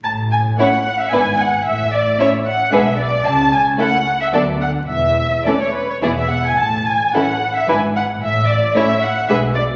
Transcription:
X:1
M:3/4
L:1/16
Q:1/4=111
K:A
V:1 name="Violin section"
a2 g2 f3 e g2 f2 | e2 d2 e2 f2 e2 d2 | a2 g2 f3 e d2 f2 | e4 d c B c d e f g |
a2 g2 f3 e g2 f2 | e2 d2 e2 f2 e2 d2 |]
V:2 name="Violin section"
z4 [Ec]4 [EB]4 | z4 [Ec]4 [GB]4 | z4 [EA]4 [DA]4 | z4 [CA]4 [EG]4 |
z4 [EA]4 [EB]4 | z4 [Ec]4 [GB]4 |]
V:3 name="Viola section"
z4 [A,C]4 [B,D]4 | z4 [A,C]4 [G,D]4 | z4 [A,C]4 [F,B,]4 | z4 [E,A,]4 [E,B,]4 |
z4 [E,C]4 [E,D]4 | z4 [A,C]4 [G,D]4 |]
V:4 name="Cello section" clef=bass
A,,4 z4 G,,4 | A,,4 z4 B,,4 | C,4 z4 D,4 | E,,4 z4 E,,4 |
A,,4 z4 G,,4 | A,,4 z4 B,,4 |]
V:5 name="Double bass section" clef=bass
A,,,4 z4 G,,,4 | A,,,4 z4 B,,,4 | C,,4 z4 D,,4 | E,,,4 z4 E,,,4 |
A,,,4 z4 G,,,4 | A,,,4 z4 B,,,4 |]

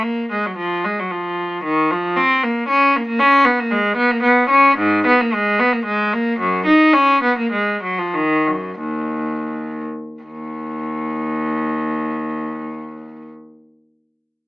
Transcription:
X:1
M:3/4
L:1/16
Q:1/4=109
K:Bbm
V:1 name="Cello"
B,2 A, G, F,2 A, G, F,4 | E,2 F,2 C2 B,2 D2 B, B, | [K:Ebm] D2 C B, A,2 C B, C2 D2 | A,,2 C B, A,2 C B, A,2 B,2 |
G,,2 E2 D2 C B, A,2 G, F, | E,2 G,,2 E,,6 z2 | E,,12- | E,,12 |]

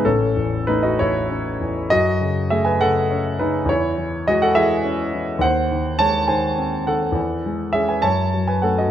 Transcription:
X:1
M:6/8
L:1/16
Q:3/8=68
K:C#m
V:1 name="Grand piano"
[CA]4 [DB] [Fd] [Ec]6 | [Fd]4 [Ge] [Bg] [Af]4 [DB]2 | [Ec]4 [Fd] [Af] [Ge]6 | [^Bf]4 [ca]2 [Bg]4 [Af]2- |
[Af]4 [Ge] [Bg] [ca]3 [Bg] [Af] [Fd] |]
V:2 name="Grand piano" clef=bass
A,,,2 E,,2 A,2 E,,2 C2 E,,2 | F,,2 C,2 A,2 C,2 C2 C,2 | E,,2 E,2 G,2 E,2 C2 E,2 | D,,2 D,2 G,2 D,2 ^B,2 D,2 |
E,,2 G,2 [G,C]2 F,,2 F,2 [A,C]2 |]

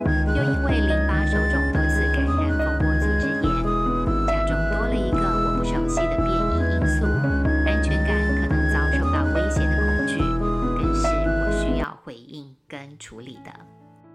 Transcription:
X:1
M:4/4
L:1/16
Q:1/4=142
K:C#m
V:1 name="Flute"
g'2 f'4 g'4 a'6 | g'4- g' d'2 f'3 g'6 | e'2 d'4 e'4 f'6 | e'4- e' b2 d'3 e'4 g'2 |
g'2 f'4 g'4 a'6 | g'4- g' d'2 f'3 g'6 | e'2 d'4 e'4 f'6 |]
V:2 name="Grand piano"
D,2 G,2 C2 D2 d2 D,2 G,2 C2 | D,2 G,2 C2 D2 d2 D,2 G,2 C2 | E,2 G,2 B,2 E2 e2 E,2 G,2 B,2 | E,2 G,2 B,2 E2 e2 E,2 G,2 B,2 |
D,2 G,2 C2 D2 d2 D,2 G,2 C2 | D,2 G,2 C2 D2 d2 D,2 G,2 C2 | E,2 G,2 B,2 E2 e2 E,2 G,2 B,2 |]
V:3 name="808-style bass" clef=bass
C,,3 C,3/2 C,,3/2 C,,8- C,,2 | C,,4- C,, E,,2- E,,/2 C,,2- C,,/2 C,,4 z2 | E,,,6 G,,,8- G,,,2 | E,,,8- E,,,2 E,,,3 E,,3 |
C,,3 C,3/2 C,,3/2 C,,8- C,,2 | C,,4- C,, E,,2- E,,/2 C,,2- C,,/2 C,,4 z2 | E,,,6 G,,,8- G,,,2 |]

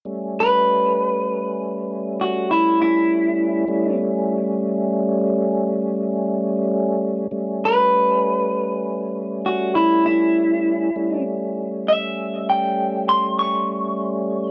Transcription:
X:1
M:12/8
L:1/8
Q:3/8=66
K:Amix
V:1 name="Clean electric guitar"
z B6 F E E3- | E z8 z3 | z B6 F E E3- | E z2 e2 g2 =c' ^c'4 |]
V:2 name="Tonewheel organ"
[G,A,C]12 | [G,A,C]12 | [G,A,C]12 | [G,A,C]12 |]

